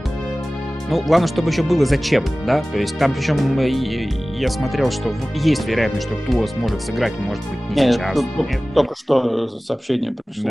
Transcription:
Already playing: G#3 C5
0.03 C#2 C#3 G#3 C#4 F4 G#4 C5, kick, closed hi-hat
0.07 E3 C#4 F4 G#4 C5
0.14 F3
0.43 G#4, closed hi-hat
0.80 G#4, closed hi-hat
1.15 A#1 A#2 F3 G#3 A#3 D4 F4 G#4 A#4, snare, closed hi-hat
1.19 D4 F4 A#4
1.53 C#2 C5, closed hi-hat
1.90 D2 A#4, kick, closed hi-hat
2.24 D#2 D#3 G3 A#3 D#4 G4 A#4, kick, closed hi-hat
2.29 D#4 G4 A#4
2.64 closed hi-hat
3.01 closed hi-hat
3.36 C2 G3 A#3 D#4 G4, snare, closed hi-hat
3.73 F#1, closed hi-hat
4.11 G1, kick, closed hi-hat
4.46 G#1 G#2 D#3 G#3 C4 D#4 C5 G5, kick, closed hi-hat
4.50 C4 D#4 G4
4.85 G#4, closed hi-hat
5.22 D#4 G4 C5, closed hi-hat
5.56 F1 G#3 D#4 G4 A#4, snare, closed hi-hat
5.94 G#1, closed hi-hat
6.32 A1, kick, closed hi-hat
6.67 A#1 A#2 F3 G#3 A#3 C4 C#4 D4 F4 G#4 A#4, kick, closed hi-hat
6.75 D4
7.06 closed hi-hat
7.42 G#4, closed hi-hat
7.77 G1 G#3 D4 F4 G5, snare, closed hi-hat
7.81 D4 F4 G#4
8.16 B1, closed hi-hat
8.53 C2, kick, closed hi-hat

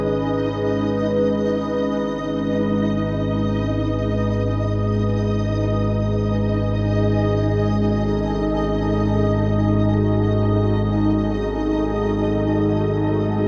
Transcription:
Already playing: G#1 G#2 C#4 D#4 G#4 B4 D#5
6.60 G#4
7.51 D#4
7.84 A4
9.68 F#4

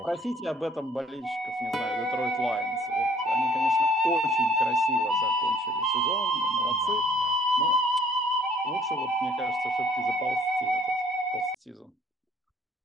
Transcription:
Already playing: E5
1.22 F#5
1.73 B4
2.88 G5
3.17 B5
3.24 A5
5.07 B5
5.82 C6
6.84 B5
8.41 G5
8.49 A5
8.56 G5
8.64 A5
8.71 G5
8.81 A5
8.86 G5
8.96 A5
9.06 G5
9.30 G5
9.38 F#5

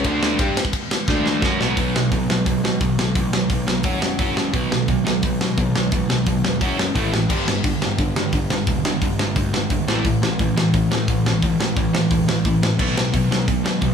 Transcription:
0.04 D2 D3 A3 D4, kick, ride
0.23 snare
0.39 G2 G3 D4 G4, kick, ride
0.57 snare
0.65 kick
0.73 kick, ride
0.91 snare
1.08 D2 D3 A3 D4, kick, snare
1.26 snare
1.42 F#2 F#3 C#4 F#4, kick, snare
1.60 B1 B2 F#3 B3, snare
1.77 B1 B2 F#3 B3, kick, open hi-hat
1.94 B1 B2 F#3, snare
2.11 B1 B2 F#3, kick, open hi-hat
2.29 B1 B2 F#3, snare
2.46 B1 B2 F#3, kick, open hi-hat
2.63 B2 F#3, snare
2.81 B1 B2 F#3, kick, open hi-hat
2.98 B1 B2 F#3, snare
3.15 A1 B2 F#3, kick, open hi-hat
3.33 B1 B2 F#3, snare
3.50 B1 B2 F#3, kick, open hi-hat
3.67 B1 B2 F#3, snare
3.83 F#1 F#3 C#4 F#4, kick, open hi-hat
4.01 F#1 F#3 C#4, snare
4.19 F#1 F#3 C#4 F#4, kick, open hi-hat
4.36 F#3 C#4, snare
4.53 B1 B2 F#3 B3, kick, open hi-hat
4.71 B1 B2 F#3, snare
4.88 B1 B2 F#3, kick, open hi-hat
5.05 B1 B2 F#3, snare
5.23 B1 B2 F#3, kick, open hi-hat
5.41 B2 F#3, snare
5.58 B1 B2 F#3, kick, open hi-hat
5.75 B1 B2 F#3, snare
5.92 A1 B2 F#3, kick, open hi-hat
6.09 B1 B2 F#3, snare
6.26 B1 B2 F#3, kick, open hi-hat
6.44 E1 B2 F#3, snare
6.61 F#1 F#3 C#4 F#4, kick, open hi-hat
6.78 F#1 F#3 C#4, snare
6.95 A1 A2 E3 A3, kick, open hi-hat
7.13 A2 E3, snare
7.29 G1 G2 D3 G3, kick, crash
7.48 G1 G2 D3, snare
7.64 G1 G2 D3, kick, open hi-hat
7.82 G1 G2 D3, snare
7.98 G1 G2 D3, kick, open hi-hat
8.16 G2 D3, snare
8.33 G1 G2 D3, kick, open hi-hat
8.50 G1 G2 D3, snare
8.67 E1 G2 D3, kick, open hi-hat
8.85 G1 G2 D3, snare
9.02 G1 G2 D3, kick, open hi-hat
9.19 G1 G2 D3, snare
9.36 D2 G2 D3, kick, open hi-hat
9.54 G1 G2 D3, snare
9.70 G#1 G2 D3, kick, open hi-hat
9.87 A1 A2 E3 A3, snare
10.04 A1 A2 E3, kick, open hi-hat
10.22 A1 A2 E3, snare
10.39 A1 A2 E3, kick, open hi-hat
10.56 A1 A2 E3, snare
10.74 A1 A2 E3, kick, open hi-hat
10.91 A2 E3, snare
11.08 A1 A2 E3, kick, open hi-hat
11.25 A1 A2 E3, snare
11.42 G1 A2 E3, kick, open hi-hat
11.60 A1 A2 E3, snare
11.76 A1 A2 E3, kick, open hi-hat
11.93 A1 A2 E3, snare
12.11 E1 A2 E3, kick, open hi-hat
12.28 A1 A2 E3, snare
12.45 A1 A2 E3, kick, open hi-hat
12.63 A2 E3, snare
12.79 B1 B2 F#3 B3, kick, crash
12.97 B1 B2 F#3, snare
13.14 B1 B2 F#3, kick, open hi-hat
13.31 B1 B2 F#3, snare
13.48 B1 B2 F#3, kick, open hi-hat
13.64 B2 F#3, snare
13.82 B1 B2 F#3, kick, open hi-hat

